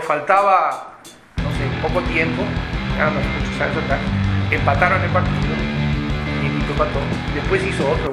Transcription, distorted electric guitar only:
\new Staff \with { instrumentName = "Distorted electric guitar" } { \clef bass \time 4/4 \key e \minor \tempo 4 = 178 r1 | <e, b, e>8 <e, b, e>8 <e, b, e>8 <e, b, e>8 <e, b, e>8 <e, b, e>8 <e, b, e>8 <e, b, e>8 | <c g c'>8 <c g c'>8 <c g c'>8 <c g c'>8 <c g c'>8 <c g c'>8 <c g c'>8 <c g c'>8 | <g, d g>8 <g, d g>8 <g, d g>8 <g, d g>8 <g, d g>8 <g, d g>8 <g, d g>8 <g, d g>8 |
<d a d'>8 <d a d'>8 <d a d'>8 <d a d'>8 <d a d'>8 <d a d'>8 <d a d'>8 <d a d'>8 | <e, b, e>8 <e, b, e>8 <e, b, e>8 <e, b, e>8 <e, b, e>8 <e, b, e>8 <e, b, e>8 <e, b, e>8 | }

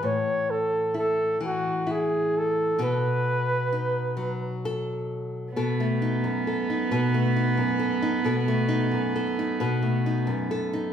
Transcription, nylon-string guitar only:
\new Staff \with { instrumentName = "Nylon-string guitar" } { \time 6/8 \key b \mixolydian \tempo 4. = 44 << { r4 e'4 e'4 | a'4 dis'4 a'4 | a'16 a16 dis'8 a'16 dis'16 b'16 a16 dis'8 a'16 dis'16 | a'16 a16 dis'8 a'16 dis'16 b'16 a16 dis'8 a'16 dis'16 | } \\ { <a, e>4. e4. | b,4. fis4. | b,8. fis,8. b,8. fis,8. | b,8. fis,8. b,8. fis,8. | } >> }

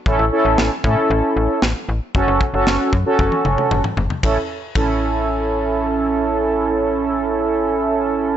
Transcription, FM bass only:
\new Staff \with { instrumentName = "FM bass" } { \clef bass \time 4/4 \key a \major \tempo 4 = 115 a,,16 a,,16 r16 a,,16 a,,16 r16 a,16 r16 a,,16 r16 a,,16 r16 a,,16 r16 a,,16 r16 | fis,,16 fis,,16 r16 fis,,16 fis,,16 r16 fis,16 r16 fis,,16 r16 fis,,16 r16 fis,,16 r16 fis,,16 r16 | a,,16 r8. a,,2.~ | a,,1 | }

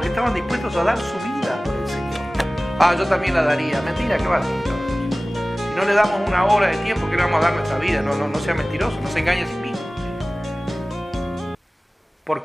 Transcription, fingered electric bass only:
\new Staff \with { instrumentName = "Fingered electric bass" } { \clef bass \time 5/4 \key bes \dorian \tempo 4 = 130 des,16 r16 des,2 r4 des,4. | c,8 c,4. c4 ees,8 c,8 c,4 | bes,,16 r16 bes,,2 r4 bes,,4. | aes,,8 aes,,4. aes,4 c,8 aes,,8 aes,,4 |
bes,,8 bes,8 r8 bes,,8 bes,,2 f,4 | }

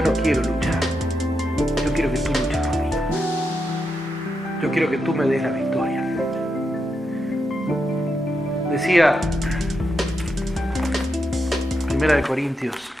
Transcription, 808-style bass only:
\new Staff \with { instrumentName = "808-style bass" } { \clef bass \time 4/4 \key e \minor \tempo 4 = 157 a,,8 e,16 a,,8. a,,16 e,8. e,4. | d,,8. d,,4 d,,8 a,,16 d,8 d,8 d,,8 | r1 | r1 |
r1 | r1 | e,,4. b,,4~ b,,16 e,,8. b,,8 | c,8. d,8. c,4 c,8 c,4 | }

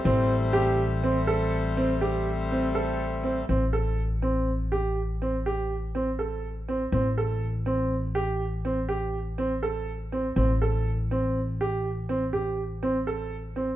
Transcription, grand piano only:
\new Staff \with { instrumentName = "Grand piano" } { \time 7/4 \key a \minor \tempo 4 = 122 c'4 g'4 c'8 a'4 c'8 g'4 c'8 a'4 c'8 | c'8 a'4 c'4 g'4 c'8 g'4 c'8 a'4 c'8 | c'8 a'4 c'4 g'4 c'8 g'4 c'8 a'4 c'8 | c'8 a'4 c'4 g'4 c'8 g'4 c'8 a'4 c'8 | }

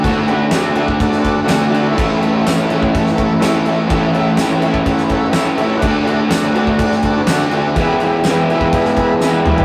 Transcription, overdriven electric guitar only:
\new Staff \with { instrumentName = "Overdriven electric guitar" } { \time 4/4 \key a \major \tempo 4 = 124 <d a d' fis'>8 <a d' fis'>8 <d a d' fis'>8 <a d' fis'>4. <d a d' fis'>8 <a d' fis'>8 | <a, e a cis' e'>8 <a cis' e'>8 <e a cis' e'>8 <a cis' e'>4. <a, e a cis' e'>8 <a cis' e'>8 | <a, e a cis' e'>8 <a cis' e'>8 <e a cis' e'>8 <a cis' e'>4. <a, e a cis' e'>8 <a cis' e'>8 | <d a d' fis'>8 <a d' fis'>8 <d a d' fis'>8 <a d' fis'>4. <d a d' fis'>8 <a d' fis'>8 |
<e gis b e'>8 <gis b e'>8 <e gis b e'>8 <gis b e'>4. <e gis b e'>8 <gis b e'>8 | }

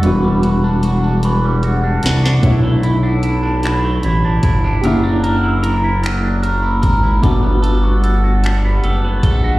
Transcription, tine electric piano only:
\new Staff \with { instrumentName = "Tine electric piano" } { \time 6/8 \key b \minor \tempo 4. = 50 <g b d' fis'>2. | <a d' e' cis''>2. | <ais d' e' g'>2. | <a b d' fis'>2. | }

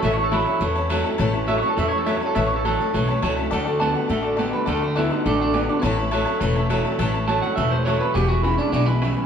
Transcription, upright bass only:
\new Staff \with { instrumentName = "Upright bass" } { \clef bass \time 4/4 \key a \major \tempo 4 = 207 a,,2 e,2 | a,,2 e,2 | a,,2 b,,4 cis,4 | d,2 a,,2 |
d,2 a,,2 | a,,2 e,,2 | a,,2 e,,2 | e,,2 b,,2 | }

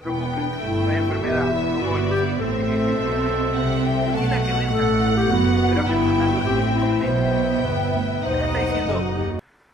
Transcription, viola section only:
\new Staff \with { instrumentName = "Viola section" } { \time 4/4 \key e \minor \tempo 4 = 102 b4 a4 b2 | c'8 c'2~ c'8 a4 | a4 b4 b4 c'4 | b2 dis'4. r8 | }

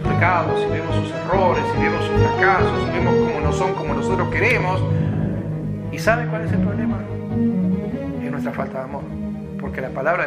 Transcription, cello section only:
\new Staff \with { instrumentName = "Cello section" } { \clef bass \time 3/4 \key gis \minor \tempo 4 = 142 gis,16 gis,16 gis,16 gis,16 gis,16 r16 gis,16 r16 gis,16 r8 gis,16 | gis,16 gis,16 gis,16 gis,16 gis,16 r16 gis,16 r16 gis,16 r8 gis,16 | e,16 e,16 e,16 e,16 e,16 r16 e,16 r16 dis,16 r8 dis,16 | gis,16 gis,16 gis,16 gis,16 gis,16 r16 gis,16 r16 gis,16 r8 gis,16 |
\tuplet 3/2 { fis8 e8 dis8 } gis8 e8 dis8 e8 | fis8 ais8 gis4 ais8 fis8 | gis8 cis'8 b8. ais16 gis8. gis16 | gis4 g4. r8 | }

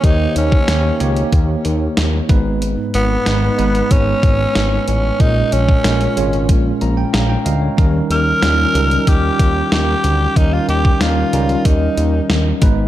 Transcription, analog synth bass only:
\new Staff \with { instrumentName = "Analog synth bass" } { \clef bass \time 4/4 \key ees \mixolydian \tempo 4 = 93 ees,8 ees,8 ees,8 des,8 ees,8 ees,8 ees,8 aes,,8~ | aes,,8 aes,,8 aes,,8 aes,,8 aes,,8 aes,,8 aes,,8 a,,8 | bes,,8 bes,,8 bes,,8 aes,,8 bes,,8 bes,,8 bes,,8 d,8 | ees,8 ees,8 ees,8 des,8 ees,8 ees,8 ees,8 d,8 |
ees,8 ees,8 ees,8 des,8 ees,8 ees,8 ees,8 aes,,8 | }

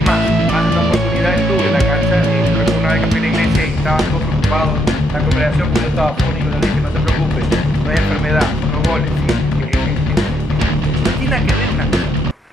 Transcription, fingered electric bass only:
\new Staff \with { instrumentName = "Fingered electric bass" } { \clef bass \time 4/4 \key a \phrygian \tempo 4 = 136 a,,8 a,,8 a,,8 e,8 a,,8 a,,8 a,,8 g,8 | a,,4 a,8 a,,8 a,,4 a,,4 | \key d \minor d,,16 d,,16 d,,16 d,,16 f,,16 d,,16 d,,16 d,,16 g,,8 d,,16 d,,16 f,,16 d,,16 d,,16 d,,16 | c,16 d,,16 d,,16 d,,16 bes,,16 d,,16 d,,16 r16 c,16 d,,16 d,,16 d,,16 g,,16 d,,8 d,,16 |
d,,16 d,,16 d,,16 d,,16 f,,16 d,,16 d,,16 d,,16 g,,8 d,,16 d,,16 f,,16 d,,16 d,,16 d,,16 | c,16 d,,16 d,,16 d,,16 bes,,16 d,,16 d,,16 r16 c,16 d,,16 d,,16 d,,16 g,,16 d,,8 d,,16 | d,,16 d,,16 d,,16 d,,16 f,,16 d,,16 d,,16 d,,16 g,,8 d,,16 d,,16 f,,16 d,,16 d,,16 d,,16 | }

